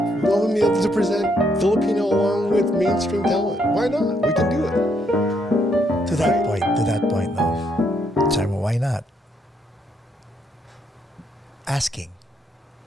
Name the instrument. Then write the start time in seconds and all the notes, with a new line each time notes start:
upright piano
Already playing: A#1 F5
0.22 G3 D4 D#4 F4 D5
0.61 A#1 A#4
0.98 G3 D4 D#4 F4
1.24 F5
1.36 D#2 G3 D#5
1.75 G3 C#4 D#4 F4
2.11 G#2 A#4
2.50 G#3 A#3 C4 D4 G4
2.74 D5
2.85 F2 F3 F5
3.24 G#3 D#4 F4 G4 G5
3.59 F5
3.64 A#1
4.00 G#3 A#3 D#4
4.23 D#5
4.36 E2 C#5
4.72 G#3 B4
4.76 D4 E4 F#4
5.08 A#4
5.13 G#2
5.51 G#3 A#3 C4 D4 G4
5.72 D5
5.89 F2
6.23 G#3 D#4 F4 G4 F5
6.62 A#1 G5
7.02 G#3 A#3 D#4
7.38 E2 G#5
7.78 F#3 G#3 D4 E4
8.16 D#2 D3 F4 G4 A#5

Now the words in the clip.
We want to be able to present Filipino along with mainstream talent. Why not? We can do it. To that Right. point, to that point, no. Simon, why not? Asking.